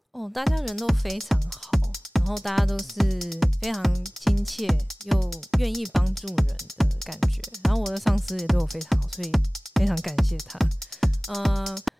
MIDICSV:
0, 0, Header, 1, 2, 480
1, 0, Start_track
1, 0, Tempo, 422535
1, 529, Time_signature, 4, 2, 24, 8
1, 13498, End_track
2, 0, Start_track
2, 0, Title_t, "Drums"
2, 529, Note_on_c, 9, 36, 110
2, 529, Note_on_c, 9, 42, 52
2, 643, Note_off_c, 9, 36, 0
2, 643, Note_off_c, 9, 42, 0
2, 649, Note_on_c, 9, 42, 26
2, 763, Note_off_c, 9, 42, 0
2, 769, Note_on_c, 9, 42, 89
2, 883, Note_off_c, 9, 42, 0
2, 889, Note_on_c, 9, 42, 53
2, 1003, Note_off_c, 9, 42, 0
2, 1009, Note_on_c, 9, 36, 115
2, 1009, Note_on_c, 9, 42, 57
2, 1123, Note_off_c, 9, 36, 0
2, 1123, Note_off_c, 9, 42, 0
2, 1130, Note_on_c, 9, 42, 26
2, 1243, Note_off_c, 9, 42, 0
2, 1250, Note_on_c, 9, 42, 90
2, 1363, Note_off_c, 9, 42, 0
2, 1370, Note_on_c, 9, 42, 53
2, 1483, Note_off_c, 9, 42, 0
2, 1489, Note_on_c, 9, 36, 115
2, 1489, Note_on_c, 9, 42, 55
2, 1603, Note_off_c, 9, 36, 0
2, 1603, Note_off_c, 9, 42, 0
2, 1609, Note_on_c, 9, 42, 27
2, 1723, Note_off_c, 9, 42, 0
2, 1729, Note_on_c, 9, 42, 94
2, 1843, Note_off_c, 9, 42, 0
2, 1850, Note_on_c, 9, 42, 52
2, 1963, Note_off_c, 9, 42, 0
2, 1969, Note_on_c, 9, 36, 113
2, 1969, Note_on_c, 9, 42, 49
2, 2083, Note_off_c, 9, 36, 0
2, 2083, Note_off_c, 9, 42, 0
2, 2090, Note_on_c, 9, 42, 26
2, 2203, Note_off_c, 9, 42, 0
2, 2209, Note_on_c, 9, 42, 93
2, 2323, Note_off_c, 9, 42, 0
2, 2329, Note_on_c, 9, 42, 53
2, 2443, Note_off_c, 9, 42, 0
2, 2449, Note_on_c, 9, 36, 116
2, 2449, Note_on_c, 9, 42, 49
2, 2563, Note_off_c, 9, 36, 0
2, 2563, Note_off_c, 9, 42, 0
2, 2569, Note_on_c, 9, 42, 26
2, 2683, Note_off_c, 9, 42, 0
2, 2689, Note_on_c, 9, 42, 87
2, 2803, Note_off_c, 9, 42, 0
2, 2809, Note_on_c, 9, 42, 49
2, 2923, Note_off_c, 9, 42, 0
2, 2929, Note_on_c, 9, 36, 116
2, 2930, Note_on_c, 9, 42, 51
2, 3043, Note_off_c, 9, 36, 0
2, 3043, Note_off_c, 9, 42, 0
2, 3049, Note_on_c, 9, 42, 25
2, 3163, Note_off_c, 9, 42, 0
2, 3169, Note_on_c, 9, 42, 94
2, 3283, Note_off_c, 9, 42, 0
2, 3289, Note_on_c, 9, 42, 49
2, 3403, Note_off_c, 9, 42, 0
2, 3409, Note_on_c, 9, 36, 121
2, 3409, Note_on_c, 9, 42, 53
2, 3523, Note_off_c, 9, 36, 0
2, 3523, Note_off_c, 9, 42, 0
2, 3529, Note_on_c, 9, 42, 27
2, 3643, Note_off_c, 9, 42, 0
2, 3649, Note_on_c, 9, 42, 85
2, 3763, Note_off_c, 9, 42, 0
2, 3769, Note_on_c, 9, 42, 52
2, 3883, Note_off_c, 9, 42, 0
2, 3889, Note_on_c, 9, 36, 118
2, 3889, Note_on_c, 9, 42, 49
2, 4003, Note_off_c, 9, 36, 0
2, 4003, Note_off_c, 9, 42, 0
2, 4009, Note_on_c, 9, 42, 27
2, 4123, Note_off_c, 9, 42, 0
2, 4129, Note_on_c, 9, 42, 89
2, 4243, Note_off_c, 9, 42, 0
2, 4249, Note_on_c, 9, 42, 51
2, 4362, Note_off_c, 9, 42, 0
2, 4369, Note_on_c, 9, 36, 116
2, 4369, Note_on_c, 9, 42, 50
2, 4483, Note_off_c, 9, 36, 0
2, 4483, Note_off_c, 9, 42, 0
2, 4489, Note_on_c, 9, 42, 25
2, 4603, Note_off_c, 9, 42, 0
2, 4609, Note_on_c, 9, 42, 82
2, 4722, Note_off_c, 9, 42, 0
2, 4729, Note_on_c, 9, 42, 49
2, 4843, Note_off_c, 9, 42, 0
2, 4849, Note_on_c, 9, 36, 119
2, 4849, Note_on_c, 9, 42, 54
2, 4963, Note_off_c, 9, 36, 0
2, 4963, Note_off_c, 9, 42, 0
2, 4969, Note_on_c, 9, 42, 25
2, 5082, Note_off_c, 9, 42, 0
2, 5089, Note_on_c, 9, 42, 88
2, 5203, Note_off_c, 9, 42, 0
2, 5209, Note_on_c, 9, 42, 51
2, 5323, Note_off_c, 9, 42, 0
2, 5329, Note_on_c, 9, 36, 121
2, 5329, Note_on_c, 9, 42, 52
2, 5442, Note_off_c, 9, 42, 0
2, 5443, Note_off_c, 9, 36, 0
2, 5449, Note_on_c, 9, 42, 26
2, 5563, Note_off_c, 9, 42, 0
2, 5569, Note_on_c, 9, 42, 88
2, 5683, Note_off_c, 9, 42, 0
2, 5689, Note_on_c, 9, 42, 50
2, 5803, Note_off_c, 9, 42, 0
2, 5809, Note_on_c, 9, 36, 115
2, 5809, Note_on_c, 9, 42, 48
2, 5923, Note_off_c, 9, 36, 0
2, 5923, Note_off_c, 9, 42, 0
2, 5929, Note_on_c, 9, 42, 26
2, 6043, Note_off_c, 9, 42, 0
2, 6049, Note_on_c, 9, 42, 85
2, 6163, Note_off_c, 9, 42, 0
2, 6169, Note_on_c, 9, 42, 49
2, 6283, Note_off_c, 9, 42, 0
2, 6289, Note_on_c, 9, 36, 115
2, 6289, Note_on_c, 9, 42, 48
2, 6403, Note_off_c, 9, 36, 0
2, 6403, Note_off_c, 9, 42, 0
2, 6409, Note_on_c, 9, 42, 23
2, 6523, Note_off_c, 9, 42, 0
2, 6529, Note_on_c, 9, 42, 88
2, 6643, Note_off_c, 9, 42, 0
2, 6649, Note_on_c, 9, 42, 46
2, 6763, Note_off_c, 9, 42, 0
2, 6769, Note_on_c, 9, 36, 123
2, 6769, Note_on_c, 9, 42, 50
2, 6883, Note_off_c, 9, 36, 0
2, 6883, Note_off_c, 9, 42, 0
2, 6890, Note_on_c, 9, 42, 24
2, 7003, Note_off_c, 9, 42, 0
2, 7009, Note_on_c, 9, 42, 84
2, 7123, Note_off_c, 9, 42, 0
2, 7130, Note_on_c, 9, 42, 50
2, 7243, Note_off_c, 9, 42, 0
2, 7250, Note_on_c, 9, 36, 119
2, 7250, Note_on_c, 9, 42, 50
2, 7363, Note_off_c, 9, 36, 0
2, 7363, Note_off_c, 9, 42, 0
2, 7370, Note_on_c, 9, 42, 24
2, 7483, Note_off_c, 9, 42, 0
2, 7489, Note_on_c, 9, 42, 86
2, 7603, Note_off_c, 9, 42, 0
2, 7609, Note_on_c, 9, 42, 48
2, 7723, Note_off_c, 9, 42, 0
2, 7729, Note_on_c, 9, 36, 115
2, 7729, Note_on_c, 9, 42, 47
2, 7843, Note_off_c, 9, 36, 0
2, 7843, Note_off_c, 9, 42, 0
2, 7850, Note_on_c, 9, 42, 25
2, 7963, Note_off_c, 9, 42, 0
2, 7970, Note_on_c, 9, 42, 83
2, 8083, Note_off_c, 9, 42, 0
2, 8090, Note_on_c, 9, 42, 50
2, 8203, Note_off_c, 9, 42, 0
2, 8210, Note_on_c, 9, 36, 107
2, 8210, Note_on_c, 9, 42, 48
2, 8323, Note_off_c, 9, 36, 0
2, 8323, Note_off_c, 9, 42, 0
2, 8330, Note_on_c, 9, 42, 24
2, 8443, Note_off_c, 9, 42, 0
2, 8450, Note_on_c, 9, 42, 81
2, 8563, Note_off_c, 9, 42, 0
2, 8570, Note_on_c, 9, 42, 49
2, 8683, Note_off_c, 9, 42, 0
2, 8689, Note_on_c, 9, 36, 119
2, 8690, Note_on_c, 9, 42, 52
2, 8803, Note_off_c, 9, 36, 0
2, 8803, Note_off_c, 9, 42, 0
2, 8809, Note_on_c, 9, 42, 23
2, 8923, Note_off_c, 9, 42, 0
2, 8929, Note_on_c, 9, 42, 89
2, 9043, Note_off_c, 9, 42, 0
2, 9049, Note_on_c, 9, 42, 47
2, 9163, Note_off_c, 9, 42, 0
2, 9169, Note_on_c, 9, 36, 116
2, 9169, Note_on_c, 9, 42, 49
2, 9283, Note_off_c, 9, 36, 0
2, 9283, Note_off_c, 9, 42, 0
2, 9290, Note_on_c, 9, 42, 26
2, 9403, Note_off_c, 9, 42, 0
2, 9409, Note_on_c, 9, 42, 85
2, 9523, Note_off_c, 9, 42, 0
2, 9529, Note_on_c, 9, 42, 50
2, 9643, Note_off_c, 9, 42, 0
2, 9649, Note_on_c, 9, 42, 49
2, 9650, Note_on_c, 9, 36, 113
2, 9763, Note_off_c, 9, 36, 0
2, 9763, Note_off_c, 9, 42, 0
2, 9769, Note_on_c, 9, 42, 25
2, 9883, Note_off_c, 9, 42, 0
2, 9890, Note_on_c, 9, 42, 88
2, 10003, Note_off_c, 9, 42, 0
2, 10010, Note_on_c, 9, 42, 50
2, 10123, Note_off_c, 9, 42, 0
2, 10129, Note_on_c, 9, 36, 104
2, 10129, Note_on_c, 9, 42, 53
2, 10243, Note_off_c, 9, 36, 0
2, 10243, Note_off_c, 9, 42, 0
2, 10249, Note_on_c, 9, 42, 26
2, 10363, Note_off_c, 9, 42, 0
2, 10369, Note_on_c, 9, 42, 87
2, 10483, Note_off_c, 9, 42, 0
2, 10490, Note_on_c, 9, 42, 50
2, 10603, Note_off_c, 9, 42, 0
2, 10609, Note_on_c, 9, 36, 111
2, 10609, Note_on_c, 9, 42, 54
2, 10723, Note_off_c, 9, 36, 0
2, 10723, Note_off_c, 9, 42, 0
2, 10730, Note_on_c, 9, 42, 25
2, 10843, Note_off_c, 9, 42, 0
2, 10850, Note_on_c, 9, 42, 92
2, 10963, Note_off_c, 9, 42, 0
2, 10970, Note_on_c, 9, 42, 50
2, 11083, Note_off_c, 9, 42, 0
2, 11089, Note_on_c, 9, 36, 115
2, 11090, Note_on_c, 9, 42, 49
2, 11203, Note_off_c, 9, 36, 0
2, 11203, Note_off_c, 9, 42, 0
2, 11210, Note_on_c, 9, 42, 26
2, 11323, Note_off_c, 9, 42, 0
2, 11330, Note_on_c, 9, 42, 89
2, 11443, Note_off_c, 9, 42, 0
2, 11450, Note_on_c, 9, 42, 53
2, 11563, Note_off_c, 9, 42, 0
2, 11569, Note_on_c, 9, 36, 112
2, 11570, Note_on_c, 9, 42, 47
2, 11683, Note_off_c, 9, 36, 0
2, 11683, Note_off_c, 9, 42, 0
2, 11689, Note_on_c, 9, 42, 25
2, 11803, Note_off_c, 9, 42, 0
2, 11809, Note_on_c, 9, 42, 87
2, 11923, Note_off_c, 9, 42, 0
2, 11930, Note_on_c, 9, 42, 53
2, 12043, Note_off_c, 9, 42, 0
2, 12049, Note_on_c, 9, 36, 99
2, 12050, Note_on_c, 9, 42, 51
2, 12163, Note_off_c, 9, 36, 0
2, 12163, Note_off_c, 9, 42, 0
2, 12169, Note_on_c, 9, 42, 27
2, 12283, Note_off_c, 9, 42, 0
2, 12290, Note_on_c, 9, 42, 88
2, 12403, Note_off_c, 9, 42, 0
2, 12409, Note_on_c, 9, 42, 51
2, 12523, Note_off_c, 9, 42, 0
2, 12529, Note_on_c, 9, 36, 111
2, 12529, Note_on_c, 9, 42, 56
2, 12643, Note_off_c, 9, 36, 0
2, 12643, Note_off_c, 9, 42, 0
2, 12649, Note_on_c, 9, 42, 27
2, 12763, Note_off_c, 9, 42, 0
2, 12770, Note_on_c, 9, 42, 97
2, 12883, Note_off_c, 9, 42, 0
2, 12889, Note_on_c, 9, 42, 51
2, 13003, Note_off_c, 9, 42, 0
2, 13009, Note_on_c, 9, 36, 110
2, 13010, Note_on_c, 9, 42, 56
2, 13123, Note_off_c, 9, 36, 0
2, 13123, Note_off_c, 9, 42, 0
2, 13129, Note_on_c, 9, 42, 27
2, 13243, Note_off_c, 9, 42, 0
2, 13249, Note_on_c, 9, 42, 90
2, 13363, Note_off_c, 9, 42, 0
2, 13369, Note_on_c, 9, 42, 55
2, 13483, Note_off_c, 9, 42, 0
2, 13498, End_track
0, 0, End_of_file